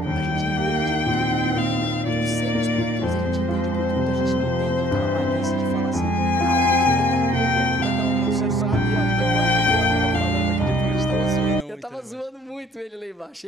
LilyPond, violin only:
\new Staff \with { instrumentName = "Violin" } { \time 3/4 \key ees \major \tempo 4 = 63 g''4. f''8 d''4 | c''2. | aes''4. g''8 f''8 r8 | g''4. f''8 ees''4 | }